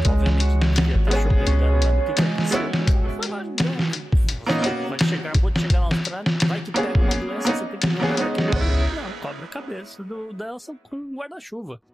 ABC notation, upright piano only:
X:1
M:4/4
L:1/16
Q:"Swing 16ths" 1/4=85
K:B
V:1 name="Upright piano"
z6 [G,B,CG]8 [G,B,CE] z | z8 z [A,B,CD] [A,B,CF] z4 z | z6 [A,B,CG]4 [A,B,CD] z2 [A,B,CG] [G,B,CD]2 | [G,B,CE]2 z12 z2 |]